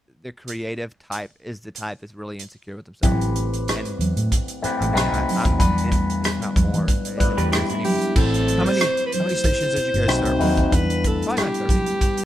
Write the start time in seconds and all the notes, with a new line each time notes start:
0.48 closed hi-hat
1.12 closed hi-hat
1.76 closed hi-hat
2.39 closed hi-hat
3.03 A1 A3 C4 E4 G4 B4, kick, closed hi-hat, muted conga, low conga
3.21 closed hi-hat
3.36 closed hi-hat, high conga
3.53 closed hi-hat
3.68 cross-stick, closed hi-hat
3.85 closed hi-hat, muted conga
3.99 E2, closed hi-hat, low conga
4.16 A2, closed hi-hat, high conga
4.32 kick, closed hi-hat, muted conga
4.48 closed hi-hat
4.62 A3 C4 E4 G4 B4, muted fingered electric bass stroke, cross-stick, closed hi-hat, high conga
4.81 A1, closed hi-hat, high conga
4.93 B1 A3 C4 D#4 F#4 B4, closed hi-hat
4.98 cross-stick
5.12 C2, closed hi-hat, muted conga, high conga
5.29 open hi-hat, low conga
5.45 D#2, kick, closed hi-hat
5.58 E2 G3 B3 D4 E4 B4, kick, closed hi-hat, muted conga, low conga
5.78 closed hi-hat, muted conga
5.92 kick, closed hi-hat, high conga
6.10 closed hi-hat
6.24 cross-stick, closed hi-hat
6.41 closed hi-hat, muted conga
6.56 E2, kick, closed hi-hat, low conga
6.74 E3, closed hi-hat, high conga
6.88 kick, closed hi-hat
7.05 closed hi-hat
7.18 G3 B3 D4 E4 B4, muted fingered electric bass stroke, kick, closed hi-hat, high conga
7.38 E2 G4 B4, closed hi-hat, high conga
7.52 E4 G4, cross-stick, closed hi-hat
7.69 E4, closed hi-hat, muted conga, high conga
7.84 G4, open hi-hat, low conga
8.01 closed hi-hat
8.15 A1 A3 C4 E4 G4 A4 C5, kick, crash
8.34 closed hi-hat, muted conga
8.48 closed hi-hat, high conga
8.65 C5, closed hi-hat
8.80 cross-stick, closed hi-hat, muted conga
8.97 closed hi-hat, muted conga
9.06 B4
9.12 C5, closed hi-hat, low conga
9.29 closed hi-hat, high conga
9.44 kick, closed hi-hat, muted conga
9.60 closed hi-hat
9.65 muted conga
9.76 muted fingered electric bass stroke, closed hi-hat
9.94 G1, closed hi-hat, high conga
10.08 B1 A3 C4 D#4 F#4 B4, cross-stick, closed hi-hat
10.24 C2, closed hi-hat, muted conga, high conga
10.39 D#2 A3 C4 D#4 F#4 B4, open hi-hat, low conga
10.57 kick, closed hi-hat
10.68 G3 B3 C5
10.72 E2 D4 E4 B4, kick, closed hi-hat
10.90 closed hi-hat
11.04 A4, kick, closed hi-hat, high conga
11.22 closed hi-hat
11.37 G4, cross-stick, closed hi-hat, muted conga
11.54 closed hi-hat, muted conga
11.69 kick, closed hi-hat, low conga
11.86 closed hi-hat, high conga
12.01 kick, closed hi-hat, muted conga
12.17 closed hi-hat, muted conga